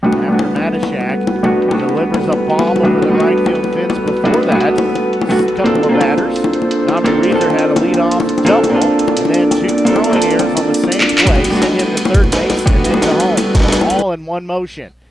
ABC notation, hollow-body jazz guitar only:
X:1
M:4/4
L:1/16
Q:1/4=171
K:G
V:1 name="Hollow-body jazz guitar"
[G,A,B,DF]3 [G,A,B,DF]12- [G,A,B,DF] | [G,A,B,DF]3 [G,A,B,DF]12- [G,A,B,DF] | [G,A,B,DF]3 [G,A,B,DF]12- [G,A,B,DF] | [G,A,B,DF]3 [G,A,B,DF]8- [G,A,B,DF] [G,A,B,DF] z3 |
[_B,CD=FA]3 [B,CDFA]12- [B,CDFA] | [_B,CD=FA]3 [B,CDFA]12- [B,CDFA] | [_B,CD=FA]3 [B,CDFA]12- [B,CDFA] | [_B,CD=FA]3 [B,CDFA]12- [B,CDFA] |
[G,A,B,DF]3 [G,A,B,DF]12- [G,A,B,DF] | [G,A,B,DF]3 [G,A,B,DF]12- [G,A,B,DF] |]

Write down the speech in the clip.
after Matashak delivers a bomb over the right field fence. Before that, couple of batters. Tommy Reether had a leadoff double, and then two throwing errors on the same play sent him to third base and then to home, all in one motion.